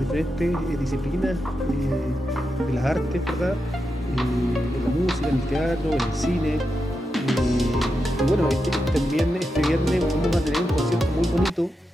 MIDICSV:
0, 0, Header, 1, 6, 480
1, 0, Start_track
1, 0, Tempo, 454545
1, 105, Time_signature, 4, 2, 24, 8
1, 12142, End_track
2, 0, Start_track
2, 0, Title_t, "Synth pluck"
2, 0, Program_c, 0, 84
2, 103, Note_on_c, 0, 72, 90
2, 309, Note_off_c, 0, 72, 0
2, 969, Note_on_c, 0, 68, 87
2, 1096, Note_off_c, 0, 68, 0
2, 1690, Note_on_c, 0, 72, 86
2, 1817, Note_off_c, 0, 72, 0
2, 2023, Note_on_c, 0, 74, 87
2, 2191, Note_off_c, 0, 74, 0
2, 2409, Note_on_c, 0, 74, 86
2, 2536, Note_off_c, 0, 74, 0
2, 2743, Note_on_c, 0, 70, 88
2, 2911, Note_off_c, 0, 70, 0
2, 3131, Note_on_c, 0, 69, 85
2, 3870, Note_off_c, 0, 69, 0
2, 3946, Note_on_c, 0, 77, 89
2, 4150, Note_off_c, 0, 77, 0
2, 4809, Note_on_c, 0, 73, 89
2, 4936, Note_off_c, 0, 73, 0
2, 5526, Note_on_c, 0, 77, 90
2, 5655, Note_off_c, 0, 77, 0
2, 5860, Note_on_c, 0, 79, 91
2, 6029, Note_off_c, 0, 79, 0
2, 6250, Note_on_c, 0, 77, 91
2, 6377, Note_off_c, 0, 77, 0
2, 6585, Note_on_c, 0, 76, 88
2, 6752, Note_off_c, 0, 76, 0
2, 6970, Note_on_c, 0, 72, 87
2, 7304, Note_off_c, 0, 72, 0
2, 7784, Note_on_c, 0, 72, 96
2, 7990, Note_off_c, 0, 72, 0
2, 8648, Note_on_c, 0, 68, 94
2, 8776, Note_off_c, 0, 68, 0
2, 9369, Note_on_c, 0, 72, 94
2, 9496, Note_off_c, 0, 72, 0
2, 9702, Note_on_c, 0, 74, 91
2, 9870, Note_off_c, 0, 74, 0
2, 10089, Note_on_c, 0, 74, 98
2, 10216, Note_off_c, 0, 74, 0
2, 10423, Note_on_c, 0, 70, 89
2, 10591, Note_off_c, 0, 70, 0
2, 10813, Note_on_c, 0, 69, 96
2, 11551, Note_off_c, 0, 69, 0
2, 11626, Note_on_c, 0, 73, 95
2, 11830, Note_off_c, 0, 73, 0
2, 12142, End_track
3, 0, Start_track
3, 0, Title_t, "Synth stab"
3, 0, Program_c, 1, 62
3, 7782, Note_on_c, 1, 67, 99
3, 7783, Note_on_c, 1, 63, 104
3, 7783, Note_on_c, 1, 68, 93
3, 7783, Note_on_c, 1, 72, 116
3, 8111, Note_off_c, 1, 67, 0
3, 8111, Note_off_c, 1, 68, 0
3, 8111, Note_off_c, 1, 72, 0
3, 8112, Note_off_c, 1, 63, 0
3, 8170, Note_on_c, 1, 63, 76
3, 8170, Note_on_c, 1, 67, 73
3, 8170, Note_on_c, 1, 68, 73
3, 8170, Note_on_c, 1, 72, 87
3, 8280, Note_off_c, 1, 63, 0
3, 8280, Note_off_c, 1, 67, 0
3, 8280, Note_off_c, 1, 68, 0
3, 8280, Note_off_c, 1, 72, 0
3, 8649, Note_on_c, 1, 67, 77
3, 8650, Note_on_c, 1, 63, 84
3, 8650, Note_on_c, 1, 68, 73
3, 8651, Note_on_c, 1, 72, 92
3, 8855, Note_off_c, 1, 67, 0
3, 8856, Note_off_c, 1, 63, 0
3, 8856, Note_off_c, 1, 68, 0
3, 8856, Note_off_c, 1, 72, 0
3, 8889, Note_on_c, 1, 67, 87
3, 8889, Note_on_c, 1, 68, 91
3, 8890, Note_on_c, 1, 63, 99
3, 8890, Note_on_c, 1, 72, 115
3, 8999, Note_off_c, 1, 67, 0
3, 8999, Note_off_c, 1, 68, 0
3, 9000, Note_off_c, 1, 63, 0
3, 9000, Note_off_c, 1, 72, 0
3, 10090, Note_on_c, 1, 62, 76
3, 10090, Note_on_c, 1, 63, 65
3, 10090, Note_on_c, 1, 70, 81
3, 10091, Note_on_c, 1, 67, 68
3, 10155, Note_off_c, 1, 62, 0
3, 10155, Note_off_c, 1, 63, 0
3, 10155, Note_off_c, 1, 70, 0
3, 10156, Note_off_c, 1, 67, 0
3, 10569, Note_on_c, 1, 62, 88
3, 10569, Note_on_c, 1, 63, 85
3, 10569, Note_on_c, 1, 70, 102
3, 10570, Note_on_c, 1, 67, 82
3, 10635, Note_off_c, 1, 62, 0
3, 10635, Note_off_c, 1, 63, 0
3, 10635, Note_off_c, 1, 67, 0
3, 10635, Note_off_c, 1, 70, 0
3, 11290, Note_on_c, 1, 63, 81
3, 11290, Note_on_c, 1, 67, 78
3, 11290, Note_on_c, 1, 70, 95
3, 11291, Note_on_c, 1, 62, 88
3, 11355, Note_off_c, 1, 63, 0
3, 11355, Note_off_c, 1, 67, 0
3, 11356, Note_off_c, 1, 62, 0
3, 11356, Note_off_c, 1, 70, 0
3, 11385, Note_on_c, 1, 60, 89
3, 11385, Note_on_c, 1, 61, 83
3, 11385, Note_on_c, 1, 68, 102
3, 11386, Note_on_c, 1, 65, 82
3, 11486, Note_off_c, 1, 60, 0
3, 11486, Note_off_c, 1, 61, 0
3, 11486, Note_off_c, 1, 65, 0
3, 11486, Note_off_c, 1, 68, 0
3, 12011, Note_on_c, 1, 68, 86
3, 12012, Note_on_c, 1, 60, 81
3, 12012, Note_on_c, 1, 61, 72
3, 12012, Note_on_c, 1, 65, 73
3, 12120, Note_off_c, 1, 68, 0
3, 12121, Note_off_c, 1, 60, 0
3, 12121, Note_off_c, 1, 61, 0
3, 12121, Note_off_c, 1, 65, 0
3, 12142, End_track
4, 0, Start_track
4, 0, Title_t, "Analog synth pad"
4, 0, Program_c, 2, 89
4, 105, Note_on_c, 2, 60, 72
4, 107, Note_on_c, 2, 56, 75
4, 108, Note_on_c, 2, 63, 72
4, 108, Note_on_c, 2, 67, 81
4, 2006, Note_off_c, 2, 60, 0
4, 2007, Note_off_c, 2, 56, 0
4, 2007, Note_off_c, 2, 67, 0
4, 2027, Note_on_c, 2, 58, 76
4, 2027, Note_on_c, 2, 62, 74
4, 2028, Note_on_c, 2, 67, 86
4, 3670, Note_off_c, 2, 63, 0
4, 3689, Note_off_c, 2, 58, 0
4, 3689, Note_off_c, 2, 62, 0
4, 3689, Note_off_c, 2, 67, 0
4, 3706, Note_on_c, 2, 61, 73
4, 3707, Note_on_c, 2, 65, 74
4, 3709, Note_on_c, 2, 60, 75
4, 3709, Note_on_c, 2, 68, 89
4, 5606, Note_off_c, 2, 61, 0
4, 5608, Note_off_c, 2, 60, 0
4, 5608, Note_off_c, 2, 68, 0
4, 5621, Note_on_c, 2, 69, 92
4, 5623, Note_on_c, 2, 58, 78
4, 5623, Note_on_c, 2, 62, 77
4, 7745, Note_off_c, 2, 65, 0
4, 7761, Note_off_c, 2, 69, 0
4, 7762, Note_off_c, 2, 58, 0
4, 7762, Note_off_c, 2, 62, 0
4, 7783, Note_on_c, 2, 63, 78
4, 7783, Note_on_c, 2, 67, 92
4, 7784, Note_on_c, 2, 56, 86
4, 7784, Note_on_c, 2, 60, 76
4, 9685, Note_off_c, 2, 56, 0
4, 9685, Note_off_c, 2, 60, 0
4, 9685, Note_off_c, 2, 63, 0
4, 9706, Note_on_c, 2, 62, 72
4, 9707, Note_on_c, 2, 58, 81
4, 9708, Note_on_c, 2, 63, 78
4, 11348, Note_off_c, 2, 67, 0
4, 11369, Note_off_c, 2, 58, 0
4, 11369, Note_off_c, 2, 62, 0
4, 11370, Note_off_c, 2, 63, 0
4, 11386, Note_on_c, 2, 60, 87
4, 11386, Note_on_c, 2, 61, 76
4, 11386, Note_on_c, 2, 65, 78
4, 11386, Note_on_c, 2, 68, 94
4, 12142, Note_off_c, 2, 60, 0
4, 12142, Note_off_c, 2, 61, 0
4, 12142, Note_off_c, 2, 65, 0
4, 12142, Note_off_c, 2, 68, 0
4, 12142, End_track
5, 0, Start_track
5, 0, Title_t, "Detuned saw bass"
5, 0, Program_c, 3, 39
5, 105, Note_on_c, 3, 29, 83
5, 2006, Note_off_c, 3, 29, 0
5, 2024, Note_on_c, 3, 36, 82
5, 3686, Note_off_c, 3, 36, 0
5, 3704, Note_on_c, 3, 34, 84
5, 5605, Note_off_c, 3, 34, 0
5, 5624, Note_on_c, 3, 31, 85
5, 7304, Note_off_c, 3, 31, 0
5, 7783, Note_on_c, 3, 29, 99
5, 8118, Note_off_c, 3, 29, 0
5, 8170, Note_on_c, 3, 29, 96
5, 8599, Note_off_c, 3, 29, 0
5, 8651, Note_on_c, 3, 36, 83
5, 9465, Note_on_c, 3, 27, 89
5, 9481, Note_off_c, 3, 36, 0
5, 9578, Note_off_c, 3, 27, 0
5, 10090, Note_on_c, 3, 36, 97
5, 10519, Note_off_c, 3, 36, 0
5, 10570, Note_on_c, 3, 31, 80
5, 10999, Note_off_c, 3, 31, 0
5, 11051, Note_on_c, 3, 31, 101
5, 11124, Note_off_c, 3, 31, 0
5, 11385, Note_on_c, 3, 46, 82
5, 11498, Note_off_c, 3, 46, 0
5, 11531, Note_on_c, 3, 46, 102
5, 11604, Note_off_c, 3, 46, 0
5, 11626, Note_on_c, 3, 34, 98
5, 11959, Note_off_c, 3, 34, 0
5, 12013, Note_on_c, 3, 34, 96
5, 12142, Note_off_c, 3, 34, 0
5, 12142, End_track
6, 0, Start_track
6, 0, Title_t, "Drums"
6, 584, Note_on_c, 9, 39, 105
6, 690, Note_off_c, 9, 39, 0
6, 1304, Note_on_c, 9, 63, 75
6, 1409, Note_off_c, 9, 63, 0
6, 1544, Note_on_c, 9, 39, 109
6, 1650, Note_off_c, 9, 39, 0
6, 1783, Note_on_c, 9, 63, 73
6, 1889, Note_off_c, 9, 63, 0
6, 2503, Note_on_c, 9, 39, 94
6, 2608, Note_off_c, 9, 39, 0
6, 2742, Note_on_c, 9, 63, 56
6, 2848, Note_off_c, 9, 63, 0
6, 3462, Note_on_c, 9, 39, 101
6, 3568, Note_off_c, 9, 39, 0
6, 4423, Note_on_c, 9, 39, 99
6, 4528, Note_off_c, 9, 39, 0
6, 5144, Note_on_c, 9, 63, 72
6, 5250, Note_off_c, 9, 63, 0
6, 5383, Note_on_c, 9, 39, 100
6, 5489, Note_off_c, 9, 39, 0
6, 5624, Note_on_c, 9, 63, 73
6, 5729, Note_off_c, 9, 63, 0
6, 6343, Note_on_c, 9, 39, 99
6, 6448, Note_off_c, 9, 39, 0
6, 6582, Note_on_c, 9, 63, 52
6, 6688, Note_off_c, 9, 63, 0
6, 7542, Note_on_c, 9, 38, 78
6, 7648, Note_off_c, 9, 38, 0
6, 7688, Note_on_c, 9, 38, 89
6, 7783, Note_on_c, 9, 36, 115
6, 7783, Note_on_c, 9, 42, 67
6, 7783, Note_on_c, 9, 49, 103
6, 7794, Note_off_c, 9, 38, 0
6, 7889, Note_off_c, 9, 36, 0
6, 7889, Note_off_c, 9, 42, 0
6, 7889, Note_off_c, 9, 49, 0
6, 8022, Note_on_c, 9, 46, 113
6, 8128, Note_off_c, 9, 46, 0
6, 8170, Note_on_c, 9, 36, 65
6, 8262, Note_on_c, 9, 39, 117
6, 8262, Note_on_c, 9, 42, 62
6, 8275, Note_off_c, 9, 36, 0
6, 8368, Note_off_c, 9, 39, 0
6, 8368, Note_off_c, 9, 42, 0
6, 8503, Note_on_c, 9, 37, 66
6, 8503, Note_on_c, 9, 46, 102
6, 8609, Note_off_c, 9, 37, 0
6, 8609, Note_off_c, 9, 46, 0
6, 8649, Note_on_c, 9, 42, 34
6, 8743, Note_off_c, 9, 42, 0
6, 8743, Note_on_c, 9, 42, 68
6, 8849, Note_off_c, 9, 42, 0
6, 8984, Note_on_c, 9, 36, 105
6, 8984, Note_on_c, 9, 46, 115
6, 8984, Note_on_c, 9, 63, 75
6, 9089, Note_off_c, 9, 36, 0
6, 9089, Note_off_c, 9, 46, 0
6, 9089, Note_off_c, 9, 63, 0
6, 9130, Note_on_c, 9, 42, 64
6, 9225, Note_off_c, 9, 42, 0
6, 9225, Note_on_c, 9, 39, 120
6, 9225, Note_on_c, 9, 42, 64
6, 9331, Note_off_c, 9, 39, 0
6, 9331, Note_off_c, 9, 42, 0
6, 9369, Note_on_c, 9, 36, 109
6, 9464, Note_on_c, 9, 46, 109
6, 9464, Note_on_c, 9, 63, 76
6, 9475, Note_off_c, 9, 36, 0
6, 9569, Note_off_c, 9, 46, 0
6, 9569, Note_off_c, 9, 63, 0
6, 9610, Note_on_c, 9, 42, 37
6, 9703, Note_on_c, 9, 36, 124
6, 9704, Note_off_c, 9, 42, 0
6, 9704, Note_on_c, 9, 42, 61
6, 9809, Note_off_c, 9, 36, 0
6, 9810, Note_off_c, 9, 42, 0
6, 9945, Note_on_c, 9, 46, 107
6, 10050, Note_off_c, 9, 46, 0
6, 10185, Note_on_c, 9, 39, 120
6, 10185, Note_on_c, 9, 42, 61
6, 10291, Note_off_c, 9, 39, 0
6, 10291, Note_off_c, 9, 42, 0
6, 10426, Note_on_c, 9, 46, 110
6, 10426, Note_on_c, 9, 63, 57
6, 10532, Note_off_c, 9, 46, 0
6, 10532, Note_off_c, 9, 63, 0
6, 10571, Note_on_c, 9, 42, 35
6, 10666, Note_off_c, 9, 42, 0
6, 10666, Note_on_c, 9, 42, 64
6, 10772, Note_off_c, 9, 42, 0
6, 10905, Note_on_c, 9, 36, 113
6, 10905, Note_on_c, 9, 46, 111
6, 11010, Note_off_c, 9, 36, 0
6, 11011, Note_off_c, 9, 46, 0
6, 11052, Note_on_c, 9, 42, 62
6, 11146, Note_off_c, 9, 42, 0
6, 11146, Note_on_c, 9, 39, 127
6, 11146, Note_on_c, 9, 42, 63
6, 11252, Note_off_c, 9, 39, 0
6, 11252, Note_off_c, 9, 42, 0
6, 11291, Note_on_c, 9, 36, 112
6, 11385, Note_on_c, 9, 46, 110
6, 11396, Note_off_c, 9, 36, 0
6, 11490, Note_off_c, 9, 46, 0
6, 11531, Note_on_c, 9, 42, 37
6, 11626, Note_on_c, 9, 36, 118
6, 11627, Note_off_c, 9, 42, 0
6, 11627, Note_on_c, 9, 42, 61
6, 11731, Note_off_c, 9, 36, 0
6, 11733, Note_off_c, 9, 42, 0
6, 11866, Note_on_c, 9, 46, 98
6, 11971, Note_off_c, 9, 46, 0
6, 12012, Note_on_c, 9, 36, 65
6, 12106, Note_on_c, 9, 39, 121
6, 12106, Note_on_c, 9, 42, 64
6, 12117, Note_off_c, 9, 36, 0
6, 12142, Note_off_c, 9, 39, 0
6, 12142, Note_off_c, 9, 42, 0
6, 12142, End_track
0, 0, End_of_file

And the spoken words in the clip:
diferentes eh, disciplinas eh, de las artes, ¿verdad? En la música, en el teatro, en el cine. y bueno, este, este, también este viernes vamos a tener un concierto muy bonito